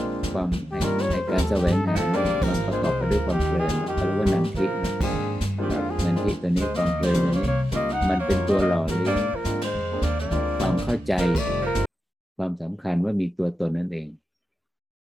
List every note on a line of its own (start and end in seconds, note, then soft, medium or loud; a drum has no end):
0.00 0.22 A#1 medium
0.00 0.37 G#3 medium
0.00 0.37 A#3 medium
0.00 0.38 C4 medium
0.00 0.38 D4 medium
0.00 0.38 F4 medium
0.23 0.39 F2 medium
0.23 kick soft
0.23 snare medium
0.23 hi-hat pedal medium
0.41 muted upright bass stroke soft
0.52 0.79 D#2 loud
0.52 brush sweep medium
0.52 kick soft
0.52 snare soft
0.71 0.86 G4 medium
0.80 1.08 G2 medium
0.80 1.10 G3 medium
0.80 1.10 A#3 medium
0.80 1.10 C#4 medium
0.80 1.10 D#4 medium
0.80 1.10 F4 medium
0.80 kick soft
0.80 snare medium
0.80 hi-hat pedal medium
0.84 1.03 A#4 medium
0.98 1.15 C#5 loud
0.98 snare soft
1.09 1.37 F2 medium
1.09 brush sweep soft
1.09 kick soft
1.09 snare soft
1.14 1.32 C5 medium
1.27 1.37 G3 medium
1.27 1.37 A3 medium
1.27 1.38 C4 medium
1.27 1.38 D#4 medium
1.27 1.38 F4 medium
1.27 1.44 A#4 medium
1.38 1.66 D#2 medium
1.38 kick soft
1.38 snare medium
1.38 hi-hat pedal medium
1.43 1.58 A4 medium
1.55 snare soft
1.59 1.74 G4 medium
1.67 1.95 G2 loud
1.67 brush sweep soft
1.67 kick soft
1.67 snare soft
1.72 1.87 A4 loud
1.87 1.93 D#4 medium
1.95 2.24 F2 loud
1.95 2.15 F3 medium
1.95 2.17 A4 loud
1.95 kick soft
1.95 snare medium
1.95 hi-hat pedal medium
2.13 2.51 G#3 medium
2.13 2.44 A#3 loud
2.13 2.51 A#3 medium
2.13 2.51 C4 medium
2.13 2.52 D4 medium
2.13 2.52 G4 medium
2.13 2.45 D5 loud
2.13 snare soft
2.24 2.52 A#1 medium
2.24 brush sweep soft
2.24 kick soft
2.24 snare soft
2.42 2.71 F3 medium
2.42 2.71 A#4 loud
2.42 kick medium
2.42 crash medium
2.54 2.81 G#1 medium
2.54 hi-hat pedal medium
2.71 2.81 G#3 medium
2.71 2.82 G#3 medium
2.71 2.81 A#3 medium
2.71 2.81 C4 medium
2.71 2.82 D4 medium
2.71 2.82 F4 medium
2.71 2.82 C5 medium
2.71 snare soft
2.82 3.10 C2 medium
2.82 3.03 G#3 medium
2.82 3.03 C5 medium
2.82 brush sweep soft
2.82 kick soft
2.82 snare soft
3.01 3.32 F3 medium
3.01 3.32 A#4 medium
3.11 3.39 D2 medium
3.11 kick soft
3.11 snare medium
3.11 hi-hat pedal medium
3.29 3.58 D#3 medium
3.29 3.58 G4 medium
3.29 snare soft
3.39 3.67 D#2 medium
3.39 brush sweep soft
3.39 kick soft
3.39 snare soft
3.58 3.85 D#3 medium
3.58 3.85 G#4 medium
3.68 3.96 F2 medium
3.68 3.84 G3 medium
3.68 3.84 A#3 soft
3.68 3.85 C#4 soft
3.68 3.85 D#4 soft
3.68 3.85 F4 medium
3.68 kick soft
3.68 snare medium
3.68 hi-hat pedal medium
3.86 4.40 D#3 medium
3.86 4.41 G4 medium
3.86 snare soft
3.97 4.25 G2 medium
3.97 brush sweep soft
3.97 kick soft
3.97 snare soft
4.25 4.54 G#2 medium
4.25 4.41 G3 medium
4.25 4.41 A#3 medium
4.25 4.42 C#4 medium
4.25 4.42 D#4 medium
4.25 4.42 G4 medium
4.25 kick soft
4.25 snare medium
4.25 hi-hat pedal medium
4.44 snare soft
4.55 4.82 A#2 medium
4.55 4.99 F3 medium
4.55 4.99 A#4 medium
4.55 brush sweep medium
4.55 kick soft
4.55 snare soft
4.83 5.11 G2 medium
4.83 kick soft
4.83 snare medium
4.83 hi-hat pedal medium
5.01 5.39 F3 medium
5.01 5.39 G#3 medium
5.01 5.39 A#3 medium
5.01 5.40 C4 medium
5.01 5.40 D4 medium
5.01 5.40 F4 medium
5.01 5.40 G#4 medium
5.01 kick medium
5.01 crash medium
5.12 5.40 G#2 medium
5.12 brush sweep soft
5.41 5.69 G2 medium
5.41 kick soft
5.41 snare medium
5.41 hi-hat pedal medium
5.58 5.73 D#3 medium
5.58 5.97 G#3 medium
5.58 5.97 A#3 medium
5.58 5.97 C4 medium
5.58 5.97 D4 medium
5.58 5.97 F4 medium
5.58 5.75 G4 medium
5.70 5.98 F2 medium
5.70 5.91 D3 medium
5.70 brush sweep soft
5.70 kick soft
5.70 snare soft
5.74 5.92 F4 medium
5.89 6.29 F3 medium
5.89 6.30 G#4 medium
5.98 6.27 G2 medium
5.98 kick soft
5.98 snare medium
5.98 hi-hat pedal medium
6.16 6.27 G#3 medium
6.16 6.27 A#3 medium
6.16 6.27 C4 medium
6.16 6.27 D4 medium
6.16 6.27 F4 medium
6.16 snare soft
6.27 6.56 F2 medium
6.27 brush sweep soft
6.27 kick soft
6.27 snare soft
6.56 6.84 D2 medium
6.56 kick soft
6.56 snare medium
6.56 hi-hat pedal medium
6.60 6.75 G#3 medium
6.60 6.75 C5 medium
6.74 7.08 A#3 medium
6.74 7.07 D#5 medium
6.74 snare soft
6.85 7.13 D#2 medium
6.85 brush sweep soft
6.85 kick soft
6.85 snare soft
7.02 7.34 G3 medium
7.02 7.33 C5 medium
7.02 snare medium
7.02 ride medium
7.14 7.42 C#2 medium
7.14 7.30 G3 medium
7.14 7.30 A#3 medium
7.14 7.30 C#4 medium
7.14 7.30 D#4 medium
7.14 7.30 F4 medium
7.14 hi-hat pedal medium
7.32 7.44 A#3 medium
7.32 7.44 C#5 medium
7.32 snare soft
7.43 7.71 C2 medium
7.43 brush sweep soft
7.43 kick soft
7.43 snare soft
7.47 7.61 A#3 medium
7.47 7.62 C#5 medium
7.71 8.00 C#2 medium
7.71 7.88 G3 medium
7.71 7.88 A#3 medium
7.71 7.94 A#3 medium
7.71 7.88 C#4 medium
7.71 7.88 D#4 medium
7.71 7.88 F4 medium
7.71 kick soft
7.71 snare medium
7.71 hi-hat pedal medium
7.76 7.94 D#5 loud
7.89 8.18 D#4 medium
7.89 snare soft
7.93 8.20 F#5 loud
8.01 8.29 D#2 medium
8.01 brush sweep medium
8.01 kick soft
8.01 snare soft
8.19 8.50 A#3 medium
8.19 8.52 C#5 medium
8.30 8.58 F2 medium
8.30 8.73 F#3 medium
8.30 8.73 A#3 medium
8.30 8.73 C#4 soft
8.30 8.73 D#4 medium
8.30 8.73 F4 medium
8.30 kick soft
8.30 snare medium
8.30 hi-hat pedal medium
8.47 8.60 C4 medium
8.47 8.60 D#5 medium
8.47 snare soft
8.58 8.87 F#2 medium
8.58 8.76 A#3 medium
8.58 8.76 D#5 medium
8.58 brush sweep soft
8.58 kick soft
8.58 snare soft
8.87 9.15 G#2 medium
8.87 9.05 F#3 medium
8.87 9.05 A#4 medium
8.87 kick soft
8.87 snare medium
8.87 hi-hat pedal medium
9.05 9.15 G#3 medium
9.05 9.15 A#3 medium
9.05 9.36 A#3 medium
9.05 9.16 C4 medium
9.05 9.16 D4 medium
9.05 9.16 G#4 medium
9.05 9.37 D5 loud
9.05 snare soft
9.16 9.32 A#2 medium
9.16 brush sweep soft
9.16 kick soft
9.16 snare soft
9.33 9.63 F3 medium
9.33 9.63 A#4 medium
9.33 muted upright bass stroke soft
9.44 9.73 G#2 medium
9.44 9.61 G#3 medium
9.44 9.61 A#3 medium
9.44 9.61 C4 medium
9.44 9.61 D4 medium
9.44 9.61 F4 medium
9.44 kick soft
9.44 snare medium
9.44 hi-hat pedal medium
9.61 10.05 G#3 medium
9.61 10.05 C5 medium
9.61 snare medium
9.61 ride medium
9.73 10.01 F2 medium
9.73 brush sweep soft
9.92 10.02 G#3 medium
9.92 10.02 A#3 medium
9.92 10.02 C4 medium
9.92 10.02 D4 soft
9.92 10.02 G#4 medium
10.02 10.30 D#2 medium
10.02 10.20 A#3 medium
10.02 10.20 D5 medium
10.02 kick soft
10.02 snare medium
10.02 hi-hat pedal medium
10.19 10.87 A#3 medium
10.19 10.88 D5 medium
10.19 snare soft
10.31 10.59 D2 medium
10.31 10.58 G#3 medium
10.31 10.59 A#3 medium
10.31 10.59 C4 medium
10.31 10.59 D4 medium
10.31 10.59 F4 medium
10.31 brush sweep soft
10.31 kick soft
10.31 snare soft
10.59 10.69 C2 medium
10.59 10.76 G#3 medium
10.59 10.76 A#3 medium
10.59 10.76 C4 medium
10.59 10.76 D4 soft
10.59 10.76 F4 medium
10.59 kick soft
10.59 snare medium
10.59 hi-hat pedal medium
10.69 10.78 A#1 medium
10.77 10.87 G#1 medium
10.77 snare soft
10.88 11.16 D2 medium
10.88 brush sweep medium
10.88 kick soft
10.88 snare soft
11.17 11.46 A#1 medium
11.17 11.36 F3 medium
11.17 11.40 A#4 medium
11.17 kick soft
11.17 snare medium
11.17 hi-hat pedal soft
11.34 11.61 A3 medium
11.34 11.65 D5 loud
11.34 kick medium
11.34 crash medium
11.46 11.74 F1 medium
11.46 11.62 G3 medium
11.46 11.62 A3 soft
11.46 11.62 C4 soft
11.46 11.62 D#4 soft
11.46 11.63 F4 medium
11.46 brush sweep soft
11.62 11.86 F3 medium
11.66 11.86 A#4 medium
11.75 11.86 G1 medium
11.75 11.86 G3 soft
11.75 11.86 A3 soft
11.75 11.86 C4 medium
11.75 11.86 D#4 medium
11.75 11.86 F4 medium
11.75 kick soft
11.75 snare medium
11.75 hi-hat pedal soft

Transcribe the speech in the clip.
ความไอไอการแสวงหาเนี่ยมันมันประกอบไปด้วยความเพลินนะเขาเรียกว่านันทินะนันทิตัวนี้ความเพลินตัวนี้มันเป็นตัวหล่อเลี้ยงความเข้าใจความสำคัญว่ามีตัวตนนั่นเอง